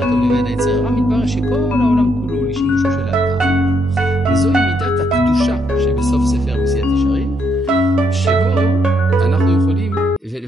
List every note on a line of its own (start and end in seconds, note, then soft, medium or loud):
0.01 2.59 G#1 medium
0.01 0.31 B3 medium
0.01 0.31 C#5 medium
0.30 0.58 B4 medium
0.58 0.73 G#4 medium
0.58 1.40 B4 medium
0.86 1.15 B3 medium
1.43 1.58 G#4 medium
1.71 2.00 B3 medium
2.28 2.43 G#4 medium
2.56 5.13 F#1 medium
2.56 2.86 C#4 medium
2.69 4.38 F#6 medium
2.85 3.15 C#5 medium
3.13 3.28 A4 medium
3.13 3.40 E5 medium
3.40 3.71 C#4 medium
3.40 3.96 F#5 medium
3.97 4.13 A4 medium
3.97 4.25 F#5 medium
4.25 4.56 C#4 medium
4.25 4.56 E5 medium
4.55 5.14 F#5 medium
4.81 4.99 G#4 medium
4.81 5.38 E6 medium
5.11 7.69 C#2 medium
5.11 5.42 B3 medium
5.11 5.41 E5 medium
5.40 5.70 D5 medium
5.69 5.84 G#4 medium
5.69 6.30 C#5 medium
5.98 6.27 B3 medium
6.54 6.69 G#4 medium
6.83 7.12 C#4 medium
7.40 7.54 G#4 medium
7.68 10.16 F#2 medium
7.68 7.97 C#4 medium
7.68 7.98 E5 medium
7.98 8.24 D5 medium
8.25 8.39 A4 medium
8.25 8.56 E5 medium
8.53 8.82 C#4 medium
8.57 8.82 D5 medium
8.85 9.13 C#5 medium
8.99 10.16 F#6 soft
9.10 9.24 A4 medium
9.10 9.38 B4 medium
9.38 9.67 C#4 medium
9.38 9.98 A4 medium
9.92 10.09 G#4 medium
9.92 10.16 E6 soft
9.97 10.16 G#4 medium